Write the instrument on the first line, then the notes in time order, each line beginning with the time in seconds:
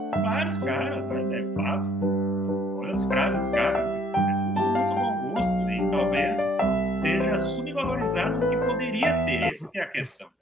grand piano
Already playing: A3 D4 C5 F#5
0.13 G2 E5
0.61 G3 C4 C5
1.10 G3 C4 C5
1.56 G2
2.01 G3 D4 B4
2.48 G3 D4 B4
2.93 C2
3.10 C5
3.34 G3 E4 G4
3.53 D5
3.75 E5
4.14 G2 G5
4.56 G3 E4 G4 A5
4.75 F5
4.96 G5
5.36 B1 F5
5.78 G3 D4 G4
5.97 D5
6.16 F5
6.38 D5
6.59 C2 E5
7.02 E3 C4 G4
7.20 C5
7.83 A1
8.01 A4
8.23 E3 C4 A4
8.41 B4
8.62 C5
9.03 E2 E5
9.42 E3 C4 A4 F5